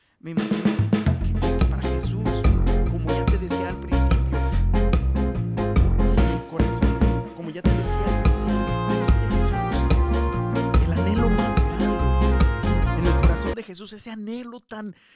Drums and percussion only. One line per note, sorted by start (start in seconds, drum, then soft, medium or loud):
0.37 snare medium
0.51 snare medium
0.65 snare medium
0.79 mid tom medium
0.93 snare medium
1.06 floor tom medium
1.43 closed hi-hat medium
1.61 kick loud
1.61 cross-stick loud
1.84 closed hi-hat medium
2.26 closed hi-hat medium
2.44 kick medium
2.44 cross-stick medium
2.67 closed hi-hat medium
3.09 closed hi-hat medium
3.28 kick loud
3.28 cross-stick loud
3.51 closed hi-hat medium
3.92 closed hi-hat medium
4.11 kick loud
4.11 cross-stick loud
4.34 open hi-hat medium
4.53 hi-hat pedal medium
4.75 closed hi-hat medium
4.93 kick loud
4.93 cross-stick loud
5.16 closed hi-hat medium
5.58 closed hi-hat medium
5.76 kick loud
5.76 cross-stick medium
5.99 open hi-hat medium
6.18 kick loud
6.18 snare loud
6.18 crash medium
6.60 kick loud
6.60 snare loud
6.83 kick loud
6.83 snare medium
7.01 kick loud
7.01 snare loud
7.65 kick loud
7.65 snare loud
7.65 crash medium
8.07 closed hi-hat medium
8.25 kick loud
8.25 cross-stick loud
8.48 closed hi-hat medium
8.90 closed hi-hat medium
9.08 kick loud
9.08 cross-stick loud
9.30 closed hi-hat medium
9.72 closed hi-hat medium
9.90 kick loud
9.90 cross-stick loud
10.14 closed hi-hat medium
10.55 closed hi-hat medium
10.74 kick loud
10.74 cross-stick loud
10.96 closed hi-hat medium
11.38 closed hi-hat medium
11.57 kick loud
11.57 cross-stick loud
11.80 closed hi-hat medium
12.22 closed hi-hat medium
12.40 kick loud
12.40 cross-stick medium
12.63 closed hi-hat medium
13.05 closed hi-hat medium
13.23 kick loud
13.23 cross-stick loud
13.46 closed hi-hat medium